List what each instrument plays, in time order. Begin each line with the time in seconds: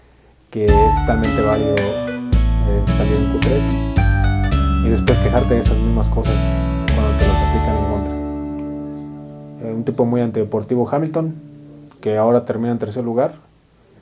0.68 fingered electric bass D2, steel-string acoustic guitar D3, mandolin A5, kick, ride
0.97 mandolin F#5
1.23 steel-string acoustic guitar C#3, mandolin E5, ride
1.52 mandolin D5
1.77 steel-string acoustic guitar B2, mandolin D5, finger snap, ride
2.07 mandolin B4
2.32 fingered electric bass A1, steel-string acoustic guitar A2, mandolin C#5, kick, ride
2.87 fingered electric bass B1, steel-string acoustic guitar E3 A3 C#4 E4, ride
3.14 steel-string acoustic guitar C#4 E4
3.42 fingered electric bass A1, steel-string acoustic guitar E3 A3 C#4 E4, finger snap, ride
3.68 steel-string acoustic guitar C#4 E4
3.96 fingered electric bass G1, steel-string acoustic guitar G2, mandolin G5, kick, ride
4.24 mandolin F#5
4.44 mandolin D5
4.51 fingered electric bass C#2, steel-string acoustic guitar F#2, mandolin E5, ride
5.07 fingered electric bass B1, steel-string acoustic guitar G2, mandolin D5, finger snap, ride
5.37 mandolin C#5
5.65 fingered electric bass A1, steel-string acoustic guitar A2, kick, ride
6.25 fingered electric bass B1, steel-string acoustic guitar E3 A3 C#4 E4, ride
6.88 fingered electric bass C#2, steel-string acoustic guitar E3 A3 C#4 E4, finger snap, ride
7.19 fingered electric bass D2, steel-string acoustic guitar D3 A3 D4, mandolin D5, kick, ride
7.24 steel-string acoustic guitar F#4